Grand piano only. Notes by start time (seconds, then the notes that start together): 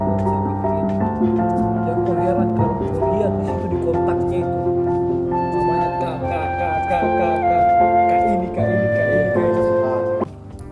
Already playing: C2 G2 G3 G4 E5 A#5
0.07 G2
0.26 G3 A#5
0.45 G2 G4
0.63 G3 E5 A#5
0.82 G2
1.00 D2 A5
1.20 A2 F4
1.38 F3 F5 A5
1.57 A2
1.77 F5
1.97 F4
2.17 F5 A5
2.38 A2
2.58 C2 A#5
2.80 G2 G4
3.01 G3 E5 A#5
3.24 G2
3.48 F2 A5
3.72 C3 F4
3.94 F3 F5 A5
4.17 C3
4.41 F5
4.65 F4
4.86 F5 A5
5.09 C3
5.31 F3 A5
5.53 C3 F4
5.77 F3 F5 A5
5.99 C3
6.21 F2
7.02 A3 F4 C5
7.80 A3 F4 C5
8.57 A1
9.35 A3 F4 C5